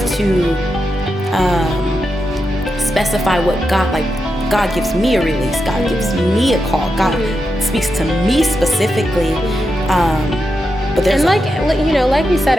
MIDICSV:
0, 0, Header, 1, 6, 480
1, 0, Start_track
1, 0, Key_signature, 1, "major"
1, 0, Tempo, 638298
1, 79, Time_signature, 4, 2, 24, 8
1, 9452, End_track
2, 0, Start_track
2, 0, Title_t, "Electric slide guitar"
2, 0, Program_c, 0, 29
2, 99, Note_on_c, 0, 71, 84
2, 326, Note_off_c, 0, 71, 0
2, 335, Note_on_c, 0, 71, 77
2, 777, Note_off_c, 0, 71, 0
2, 810, Note_on_c, 0, 67, 80
2, 1028, Note_off_c, 0, 67, 0
2, 1047, Note_on_c, 0, 66, 80
2, 1530, Note_on_c, 0, 74, 89
2, 1537, Note_off_c, 0, 66, 0
2, 2004, Note_on_c, 0, 72, 91
2, 2019, Note_off_c, 0, 74, 0
2, 2246, Note_on_c, 0, 76, 87
2, 2249, Note_off_c, 0, 72, 0
2, 2484, Note_on_c, 0, 74, 86
2, 2490, Note_off_c, 0, 76, 0
2, 2723, Note_off_c, 0, 74, 0
2, 2726, Note_on_c, 0, 72, 78
2, 2946, Note_off_c, 0, 72, 0
2, 3448, Note_on_c, 0, 76, 97
2, 3925, Note_on_c, 0, 74, 93
2, 3938, Note_off_c, 0, 76, 0
2, 4164, Note_on_c, 0, 76, 89
2, 4169, Note_off_c, 0, 74, 0
2, 4409, Note_off_c, 0, 76, 0
2, 4409, Note_on_c, 0, 72, 80
2, 4648, Note_off_c, 0, 72, 0
2, 4651, Note_on_c, 0, 71, 69
2, 4869, Note_off_c, 0, 71, 0
2, 5366, Note_on_c, 0, 71, 93
2, 5844, Note_off_c, 0, 71, 0
2, 5847, Note_on_c, 0, 69, 100
2, 6086, Note_on_c, 0, 72, 92
2, 6090, Note_off_c, 0, 69, 0
2, 6324, Note_off_c, 0, 72, 0
2, 6327, Note_on_c, 0, 71, 96
2, 6565, Note_on_c, 0, 69, 88
2, 6570, Note_off_c, 0, 71, 0
2, 6681, Note_off_c, 0, 69, 0
2, 6684, Note_on_c, 0, 67, 83
2, 6805, Note_off_c, 0, 67, 0
2, 6810, Note_on_c, 0, 66, 90
2, 7762, Note_off_c, 0, 66, 0
2, 7765, Note_on_c, 0, 67, 74
2, 8971, Note_on_c, 0, 66, 68
2, 9172, Note_off_c, 0, 67, 0
2, 9207, Note_off_c, 0, 66, 0
2, 9210, Note_on_c, 0, 67, 73
2, 9452, Note_off_c, 0, 67, 0
2, 9452, End_track
3, 0, Start_track
3, 0, Title_t, "Clean electric guitar"
3, 0, Program_c, 1, 27
3, 80, Note_on_c, 1, 62, 82
3, 319, Note_on_c, 1, 66, 70
3, 320, Note_off_c, 1, 62, 0
3, 557, Note_off_c, 1, 66, 0
3, 560, Note_on_c, 1, 67, 74
3, 796, Note_off_c, 1, 67, 0
3, 799, Note_on_c, 1, 78, 70
3, 1036, Note_on_c, 1, 62, 71
3, 1039, Note_off_c, 1, 78, 0
3, 1278, Note_off_c, 1, 62, 0
3, 1280, Note_on_c, 1, 64, 75
3, 1519, Note_off_c, 1, 64, 0
3, 1519, Note_on_c, 1, 62, 73
3, 1989, Note_off_c, 1, 62, 0
3, 1998, Note_on_c, 1, 62, 79
3, 2238, Note_on_c, 1, 66, 67
3, 2239, Note_off_c, 1, 62, 0
3, 2474, Note_off_c, 1, 66, 0
3, 2477, Note_on_c, 1, 67, 70
3, 2713, Note_off_c, 1, 67, 0
3, 2716, Note_on_c, 1, 66, 69
3, 2957, Note_off_c, 1, 66, 0
3, 2957, Note_on_c, 1, 62, 77
3, 3197, Note_on_c, 1, 64, 72
3, 3198, Note_off_c, 1, 62, 0
3, 3436, Note_on_c, 1, 62, 73
3, 3438, Note_off_c, 1, 64, 0
3, 3907, Note_off_c, 1, 62, 0
3, 3916, Note_on_c, 1, 62, 83
3, 4158, Note_off_c, 1, 62, 0
3, 4159, Note_on_c, 1, 64, 69
3, 4397, Note_off_c, 1, 64, 0
3, 4400, Note_on_c, 1, 66, 74
3, 4638, Note_off_c, 1, 66, 0
3, 4641, Note_on_c, 1, 64, 70
3, 4880, Note_off_c, 1, 64, 0
3, 4880, Note_on_c, 1, 62, 78
3, 5120, Note_off_c, 1, 62, 0
3, 5122, Note_on_c, 1, 64, 70
3, 5361, Note_off_c, 1, 64, 0
3, 5361, Note_on_c, 1, 62, 73
3, 5831, Note_off_c, 1, 62, 0
3, 5840, Note_on_c, 1, 62, 87
3, 6079, Note_on_c, 1, 66, 75
3, 6080, Note_off_c, 1, 62, 0
3, 6316, Note_off_c, 1, 66, 0
3, 6319, Note_on_c, 1, 67, 71
3, 6557, Note_off_c, 1, 67, 0
3, 6560, Note_on_c, 1, 66, 72
3, 6799, Note_off_c, 1, 66, 0
3, 6800, Note_on_c, 1, 62, 76
3, 7038, Note_on_c, 1, 64, 74
3, 7039, Note_off_c, 1, 62, 0
3, 7279, Note_off_c, 1, 64, 0
3, 7280, Note_on_c, 1, 62, 76
3, 7750, Note_off_c, 1, 62, 0
3, 7759, Note_on_c, 1, 62, 83
3, 7999, Note_off_c, 1, 62, 0
3, 7999, Note_on_c, 1, 78, 69
3, 8238, Note_on_c, 1, 67, 70
3, 8239, Note_off_c, 1, 78, 0
3, 8477, Note_on_c, 1, 78, 71
3, 8479, Note_off_c, 1, 67, 0
3, 8718, Note_off_c, 1, 78, 0
3, 8719, Note_on_c, 1, 62, 75
3, 8959, Note_off_c, 1, 62, 0
3, 8960, Note_on_c, 1, 64, 72
3, 9200, Note_off_c, 1, 64, 0
3, 9201, Note_on_c, 1, 62, 72
3, 9452, Note_off_c, 1, 62, 0
3, 9452, End_track
4, 0, Start_track
4, 0, Title_t, "Overdriven electric guitar"
4, 0, Program_c, 2, 29
4, 0, Note_on_c, 2, 62, 62
4, 73, Note_on_c, 2, 55, 73
4, 81, Note_on_c, 2, 59, 70
4, 87, Note_off_c, 2, 62, 0
4, 90, Note_on_c, 2, 62, 77
4, 95, Note_on_c, 2, 66, 74
4, 316, Note_off_c, 2, 55, 0
4, 318, Note_off_c, 2, 62, 0
4, 320, Note_off_c, 2, 59, 0
4, 327, Note_off_c, 2, 66, 0
4, 327, Note_on_c, 2, 62, 45
4, 341, Note_on_c, 2, 59, 41
4, 1014, Note_on_c, 2, 55, 61
4, 1033, Note_off_c, 2, 59, 0
4, 1042, Note_on_c, 2, 59, 56
4, 1059, Note_off_c, 2, 62, 0
4, 1062, Note_on_c, 2, 62, 65
4, 1083, Note_on_c, 2, 66, 64
4, 1987, Note_off_c, 2, 55, 0
4, 1993, Note_on_c, 2, 50, 71
4, 1998, Note_off_c, 2, 59, 0
4, 2001, Note_on_c, 2, 57, 75
4, 2005, Note_off_c, 2, 62, 0
4, 2008, Note_on_c, 2, 60, 74
4, 2013, Note_off_c, 2, 66, 0
4, 2016, Note_on_c, 2, 66, 80
4, 2222, Note_off_c, 2, 66, 0
4, 2231, Note_on_c, 2, 66, 54
4, 2236, Note_off_c, 2, 50, 0
4, 2239, Note_off_c, 2, 60, 0
4, 2240, Note_off_c, 2, 57, 0
4, 2248, Note_on_c, 2, 60, 45
4, 2262, Note_on_c, 2, 57, 41
4, 2941, Note_on_c, 2, 50, 61
4, 2955, Note_off_c, 2, 66, 0
4, 2960, Note_off_c, 2, 57, 0
4, 2964, Note_off_c, 2, 60, 0
4, 2969, Note_on_c, 2, 57, 63
4, 2990, Note_on_c, 2, 60, 62
4, 3010, Note_on_c, 2, 66, 68
4, 3915, Note_on_c, 2, 40, 73
4, 3922, Note_off_c, 2, 50, 0
4, 3922, Note_on_c, 2, 47, 66
4, 3924, Note_off_c, 2, 57, 0
4, 3925, Note_on_c, 2, 52, 71
4, 3930, Note_on_c, 2, 55, 81
4, 3931, Note_off_c, 2, 60, 0
4, 3934, Note_on_c, 2, 62, 80
4, 3936, Note_off_c, 2, 66, 0
4, 3939, Note_on_c, 2, 64, 80
4, 4141, Note_off_c, 2, 64, 0
4, 4150, Note_on_c, 2, 64, 53
4, 4155, Note_off_c, 2, 62, 0
4, 4157, Note_off_c, 2, 40, 0
4, 4160, Note_off_c, 2, 47, 0
4, 4162, Note_off_c, 2, 52, 0
4, 4164, Note_off_c, 2, 55, 0
4, 4164, Note_on_c, 2, 62, 53
4, 4173, Note_on_c, 2, 55, 45
4, 4181, Note_on_c, 2, 52, 45
4, 4849, Note_off_c, 2, 52, 0
4, 4858, Note_on_c, 2, 52, 59
4, 4875, Note_off_c, 2, 64, 0
4, 4881, Note_off_c, 2, 55, 0
4, 4884, Note_on_c, 2, 55, 62
4, 4903, Note_off_c, 2, 62, 0
4, 4906, Note_on_c, 2, 62, 65
4, 4928, Note_on_c, 2, 64, 69
4, 5828, Note_off_c, 2, 52, 0
4, 5831, Note_off_c, 2, 55, 0
4, 5831, Note_on_c, 2, 55, 67
4, 5840, Note_on_c, 2, 59, 79
4, 5845, Note_off_c, 2, 62, 0
4, 5848, Note_on_c, 2, 62, 77
4, 5850, Note_off_c, 2, 64, 0
4, 5853, Note_on_c, 2, 66, 76
4, 6059, Note_off_c, 2, 66, 0
4, 6068, Note_on_c, 2, 66, 51
4, 6075, Note_off_c, 2, 55, 0
4, 6076, Note_off_c, 2, 62, 0
4, 6079, Note_off_c, 2, 59, 0
4, 6085, Note_on_c, 2, 62, 44
4, 6775, Note_on_c, 2, 55, 56
4, 6797, Note_off_c, 2, 66, 0
4, 6804, Note_on_c, 2, 59, 60
4, 6820, Note_off_c, 2, 62, 0
4, 6823, Note_on_c, 2, 62, 64
4, 6845, Note_on_c, 2, 66, 61
4, 7744, Note_off_c, 2, 55, 0
4, 7752, Note_off_c, 2, 59, 0
4, 7753, Note_on_c, 2, 55, 76
4, 7761, Note_on_c, 2, 59, 72
4, 7763, Note_off_c, 2, 62, 0
4, 7766, Note_on_c, 2, 62, 82
4, 7996, Note_off_c, 2, 55, 0
4, 8000, Note_off_c, 2, 59, 0
4, 8001, Note_off_c, 2, 62, 0
4, 8010, Note_on_c, 2, 62, 46
4, 8024, Note_on_c, 2, 59, 44
4, 8700, Note_on_c, 2, 55, 64
4, 8719, Note_off_c, 2, 59, 0
4, 8723, Note_off_c, 2, 66, 0
4, 8728, Note_on_c, 2, 59, 65
4, 8747, Note_off_c, 2, 62, 0
4, 8750, Note_on_c, 2, 62, 68
4, 9452, Note_off_c, 2, 55, 0
4, 9452, Note_off_c, 2, 59, 0
4, 9452, Note_off_c, 2, 62, 0
4, 9452, End_track
5, 0, Start_track
5, 0, Title_t, "String machine"
5, 0, Program_c, 3, 50
5, 0, Note_on_c, 3, 47, 66
5, 0, Note_on_c, 3, 50, 70
5, 0, Note_on_c, 3, 55, 64
5, 0, Note_on_c, 3, 78, 77
5, 1969, Note_off_c, 3, 47, 0
5, 1970, Note_off_c, 3, 55, 0
5, 1997, Note_on_c, 3, 57, 63
5, 1997, Note_on_c, 3, 60, 63
5, 3892, Note_off_c, 3, 78, 0
5, 3899, Note_off_c, 3, 57, 0
5, 3899, Note_off_c, 3, 60, 0
5, 3916, Note_on_c, 3, 62, 79
5, 3916, Note_on_c, 3, 64, 67
5, 3917, Note_on_c, 3, 47, 63
5, 3918, Note_on_c, 3, 55, 66
5, 5812, Note_off_c, 3, 50, 0
5, 5818, Note_off_c, 3, 64, 0
5, 5819, Note_off_c, 3, 55, 0
5, 5838, Note_on_c, 3, 50, 71
5, 5839, Note_on_c, 3, 55, 69
5, 5839, Note_on_c, 3, 78, 64
5, 9452, Note_off_c, 3, 47, 0
5, 9452, Note_off_c, 3, 50, 0
5, 9452, Note_off_c, 3, 55, 0
5, 9452, Note_off_c, 3, 62, 0
5, 9452, Note_off_c, 3, 78, 0
5, 9452, End_track
6, 0, Start_track
6, 0, Title_t, "Sub bass"
6, 0, Program_c, 4, 38
6, 78, Note_on_c, 4, 31, 102
6, 290, Note_off_c, 4, 31, 0
6, 317, Note_on_c, 4, 31, 88
6, 529, Note_off_c, 4, 31, 0
6, 558, Note_on_c, 4, 31, 94
6, 770, Note_off_c, 4, 31, 0
6, 797, Note_on_c, 4, 43, 88
6, 1009, Note_off_c, 4, 43, 0
6, 1037, Note_on_c, 4, 31, 95
6, 1249, Note_off_c, 4, 31, 0
6, 1278, Note_on_c, 4, 31, 95
6, 1490, Note_off_c, 4, 31, 0
6, 1518, Note_on_c, 4, 31, 92
6, 1729, Note_off_c, 4, 31, 0
6, 1758, Note_on_c, 4, 31, 94
6, 1970, Note_off_c, 4, 31, 0
6, 1999, Note_on_c, 4, 26, 95
6, 2210, Note_off_c, 4, 26, 0
6, 2239, Note_on_c, 4, 26, 87
6, 2450, Note_off_c, 4, 26, 0
6, 2477, Note_on_c, 4, 26, 92
6, 2689, Note_off_c, 4, 26, 0
6, 2717, Note_on_c, 4, 38, 91
6, 2929, Note_off_c, 4, 38, 0
6, 2958, Note_on_c, 4, 26, 100
6, 3170, Note_off_c, 4, 26, 0
6, 3197, Note_on_c, 4, 26, 98
6, 3409, Note_off_c, 4, 26, 0
6, 3438, Note_on_c, 4, 26, 94
6, 3650, Note_off_c, 4, 26, 0
6, 3679, Note_on_c, 4, 26, 87
6, 3890, Note_off_c, 4, 26, 0
6, 3918, Note_on_c, 4, 28, 108
6, 4130, Note_off_c, 4, 28, 0
6, 4158, Note_on_c, 4, 28, 98
6, 4370, Note_off_c, 4, 28, 0
6, 4399, Note_on_c, 4, 28, 102
6, 4610, Note_off_c, 4, 28, 0
6, 4638, Note_on_c, 4, 40, 95
6, 4850, Note_off_c, 4, 40, 0
6, 4878, Note_on_c, 4, 28, 95
6, 5090, Note_off_c, 4, 28, 0
6, 5119, Note_on_c, 4, 28, 93
6, 5330, Note_off_c, 4, 28, 0
6, 5360, Note_on_c, 4, 28, 94
6, 5571, Note_off_c, 4, 28, 0
6, 5599, Note_on_c, 4, 28, 94
6, 5810, Note_off_c, 4, 28, 0
6, 5837, Note_on_c, 4, 31, 101
6, 6049, Note_off_c, 4, 31, 0
6, 6078, Note_on_c, 4, 31, 99
6, 6290, Note_off_c, 4, 31, 0
6, 6319, Note_on_c, 4, 31, 104
6, 6530, Note_off_c, 4, 31, 0
6, 6556, Note_on_c, 4, 43, 94
6, 6796, Note_on_c, 4, 31, 101
6, 6807, Note_off_c, 4, 43, 0
6, 7009, Note_off_c, 4, 31, 0
6, 7036, Note_on_c, 4, 31, 95
6, 7248, Note_off_c, 4, 31, 0
6, 7275, Note_on_c, 4, 31, 90
6, 7488, Note_off_c, 4, 31, 0
6, 7516, Note_on_c, 4, 31, 96
6, 7729, Note_off_c, 4, 31, 0
6, 7757, Note_on_c, 4, 31, 113
6, 7969, Note_off_c, 4, 31, 0
6, 7998, Note_on_c, 4, 31, 91
6, 8210, Note_off_c, 4, 31, 0
6, 8238, Note_on_c, 4, 31, 91
6, 8450, Note_off_c, 4, 31, 0
6, 8475, Note_on_c, 4, 43, 90
6, 8688, Note_off_c, 4, 43, 0
6, 8718, Note_on_c, 4, 31, 100
6, 8930, Note_off_c, 4, 31, 0
6, 8955, Note_on_c, 4, 31, 89
6, 9168, Note_off_c, 4, 31, 0
6, 9198, Note_on_c, 4, 31, 99
6, 9410, Note_off_c, 4, 31, 0
6, 9452, End_track
0, 0, End_of_file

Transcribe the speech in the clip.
yeah. to um, specify what God like. God gives me a release. God mm-hmm. gives me a call. God mm-hmm. speaks to me specifically. Mm-hmm. Um, but there's and like you know, like we said